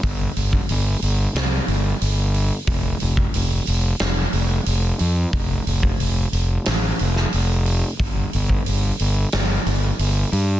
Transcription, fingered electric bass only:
\new Staff \with { instrumentName = "Fingered electric bass" } { \clef bass \time 4/4 \key f \lydian \tempo 4 = 90 g,,8 g,,8 g,,8 g,,8 c,8 g,,8 g,,4 | f,,8 f,,8 f,,8 f,,8 f,,8 f,,8 f,,8 f,8 | f,,8 f,,8 f,,8 f,,8 a,,8 f,,8 f,,4 | g,,8 g,,8 g,,8 g,,8 g,,8 g,,8 g,,8 g,8 | }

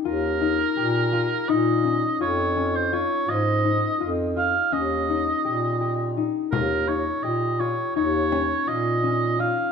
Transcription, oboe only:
\new Staff \with { instrumentName = "Oboe" } { \time 9/8 \key ees \mixolydian \tempo 4. = 56 bes'2 ees''4 des''8. c''16 des''8 | ees''4 r8 f''8 ees''2 r8 | bes'8 des''8 ees''8 des''8 des''4 ees''4 f''8 | }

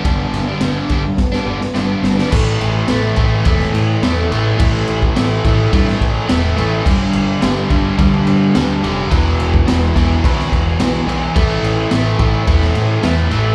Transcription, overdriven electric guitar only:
\new Staff \with { instrumentName = "Overdriven electric guitar" } { \clef bass \time 4/4 \key g \mixolydian \tempo 4 = 106 <g, d g b d'>8. <g b d'>16 <g, d g b d'>8 <d g b d'>8. <g b d'>16 <d g b d'>8 <g, d g b d'>16 <g b d'>8 <g b d'>16 | <a, e a>4 <a, e a>8 <a, e a>8 <a, e a>4 <a, e a>8 <a, e a>8 | <a, e a>4 <a, e a>8 <a, e a>8 <a, e a>4 <a, e a>8 <a, e a>8 | <g, d g>4 <g, d g>8 <g, d g>8 <g, d g>4 <g, d g>8 <g, d g>8 |
<e, b, e>4 <e, b, e>8 <e, b, e>8 <e, b, e>4 <e, b, e>8 <e, b, e>8 | <a, e a>4 <a, e a>8 <a, e a>8 <a, e a>4 <a, e a>8 <a, e a>8 | }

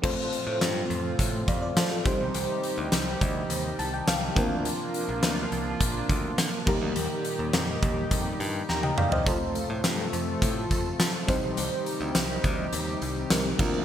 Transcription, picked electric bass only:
\new Staff \with { instrumentName = "Picked electric bass" } { \clef bass \time 4/4 \key c \dorian \tempo 4 = 104 f,16 r8 a,16 g,8 f,8 a,8 f,8 f16 r16 c,16 ces,16 | c,16 r8 d,16 c,8 d,8 ees,8 c,8 c,8 d,8~ | d,16 r8 bes,,16 d,8 c,8 bes,,8 d,8 d16 r16 ees,16 d,16 | ees,16 r8 ees,16 f,8 ees,8 f,8 g,8 ees,8 e,8 |
f,16 r8 a,16 g,8 f,8 a,8 f,8 f16 r16 c,16 ces,16 | c,16 r8 d,16 c,8 d,8 ees,8 c,8 c,8 d,8 | }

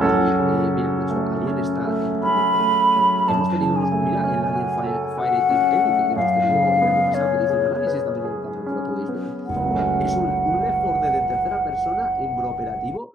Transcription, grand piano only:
<<
  \new Staff \with { instrumentName = "Grand piano" } { \time 3/4 \key fis \minor \tempo 4 = 56 <cis' fis' a'>2 r4 | r2. | r2. | <fis,, cis, fis a cis' fis'>2. | }
  \new Staff \with { instrumentName = "Grand piano" } { \time 3/4 \key fis \minor \tuplet 3/2 { fis,8 cis8 fis8 a8 cis'8 a8 cis'8 a8 fis8 } | \tuplet 3/2 { fis,8 cis8 a8 cis'8 fis'8 a'8 fis'8 cis'8 a8 } | \tuplet 3/2 { fis,8 cis8 b8 cis'8 gis'8 b'8 gis'8 cis'8 b8 } | r2. | }
>>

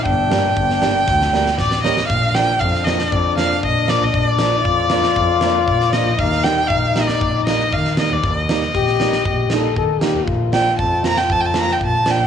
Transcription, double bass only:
\new Staff \with { instrumentName = "Double bass" } { \clef bass \time 4/4 \key g \minor \tempo 4 = 117 g,,8 g,8 g,,4 d,4 a,,8 r8 | \key bes \major bes,,8 r8 f,4 f,4 bes,8. bes,,16 | bes,,8 r8 f,4 f,4 bes,8. bes,,16 | ees,8 r8 bes,,4 bes,,4 ees8. ees,16 |
ees,8 r8 bes,,4 bes,,4 ees8. ees,16 | bes,,8 r8 f,4 f,4 bes,8. bes,,16 | }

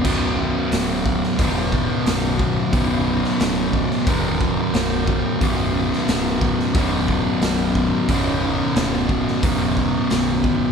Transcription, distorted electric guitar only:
\new Staff \with { instrumentName = "Distorted electric guitar" } { \clef bass \time 4/4 \key b \minor \tempo 4 = 90 <b,, fis, b,>2 <b,, fis, b,>2 | <b,, fis, b,>2 <b,, fis, b,>2 | <b,, fis, b,>2 <b,, fis, b,>2 | <b,, fis, b,>2 <b,, fis, b,>2 | }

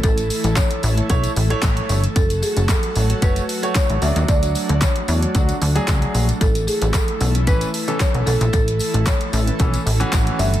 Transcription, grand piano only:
\new Staff \with { instrumentName = "Grand piano" } { \time 4/4 \key a \major \tempo 4 = 113 r4. <e' cis''>16 <e' cis''>16 <a e' cis''>16 r8 <a e' cis''>4 r16 | r4. <fis' cis''>16 <fis' cis''>16 <a fis' cis''>16 r8 <a fis' cis''>8. <fis d' d''>8~ | <fis d' d''>4 r8 <d' cis''>16 <d' cis''>16 <fis d' fis'>16 r8 <fis d' gis'>4 r16 | r4. <cis' a'>16 <cis' a'>16 <e cis' b'>16 r8 <e cis' a'>4 r16 |
r4. <cis' a'>16 <cis' b'>16 <e cis' a'>16 r8 <e cis' fis'>4 r16 | }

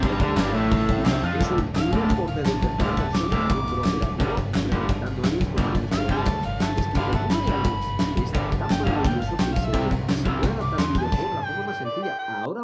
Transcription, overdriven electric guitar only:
\new Staff \with { instrumentName = "Overdriven electric guitar" } { \clef bass \time 4/4 \key g \major \tempo 4 = 173 <g, g>8 <d d'>8 <g, g>8 <a, a>4. <c c'>8 <f f'>8 | <d, a, d>8 r4 <d, a, d>8 r2 | <d, a, d>8 r4 <d, a, d>8 r2 | <g, d g>8 r4 <g, d g>8 r2 |
<g, d g>8 r4 <g, d g>8 r2 | <g, d g>8 r4 <g, d g>8 r2 | <g, d g>8 r4 <g, d g>8 r2 | <c g c'>8 r4 <c g c'>8 r2 |
r1 | }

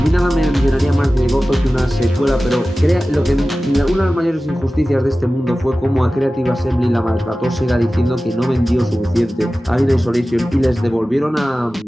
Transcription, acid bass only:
\new Staff \with { instrumentName = "Acid bass" } { \clef bass \time 4/4 \key f \minor \tempo 4 = 122 f,16 aes16 r8 f16 f,16 ees,16 aes,16 f,16 f,16 aes,16 r16 f16 f,16 ees,16 aes,16 | f,16 aes16 r8 f16 f,16 ees,16 aes,16 f,16 f,16 f,16 aes16 f16 c16 f,16 r16 | f,16 aes16 r8 f16 f,16 ees,16 aes,16 f,16 f,16 aes,16 r16 f16 f,16 ees,16 aes,16 | f,16 aes16 r8 f16 f,16 ees,16 aes,16 f,16 f,16 aes,16 r16 f16 f,16 ees,16 aes,16 |
f,16 aes16 r8 f16 f,16 ees,16 aes,16 f,16 f,16 aes,16 r16 f16 f,16 ees,16 aes,16 | f,16 aes16 r8 f16 f,16 ees,16 aes,16 r2 | }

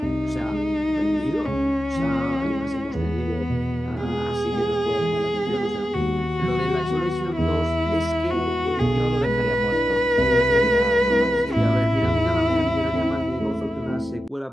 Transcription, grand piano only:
\new Staff \with { instrumentName = "Grand piano" } { \clef bass \time 6/8 \key e \major \tempo 4. = 42 bis,,8 gis8 <gis dis'>8 cis,8 e8 <gis e'>8 | e,8 b,8 <gis b>8 <gis b>8 e8 <gis b>8 | dis,8 fis8 b8 e,8 gis8 <b e'>8 | \key a \minor b,,8 gis8 <d' e'>8 c,8 a8 <c' e'>8 |
a,,8 e,8 <c' e'>8 <c' e'>8 a8 <c' e'>8 | }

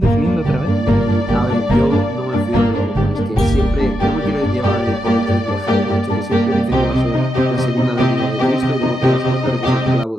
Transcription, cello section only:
\new Staff \with { instrumentName = "Cello section" } { \clef bass \time 4/4 \key g \minor \tempo 4 = 72 g,16 g,16 g,16 g,16 g,16 g,16 g,16 g,16 g,16 g,16 r16 g,16 g,16 g,16 g,16 g,16 | g,16 g,16 g,16 g,16 g,16 g,16 g,16 g,16 g,16 g,16 g,16 g,16 g,16 g,16 g,16 g,16 | c16 c16 c16 c16 c16 c16 c16 c16 c16 c16 c16 c16 c16 c16 c16 c16 | }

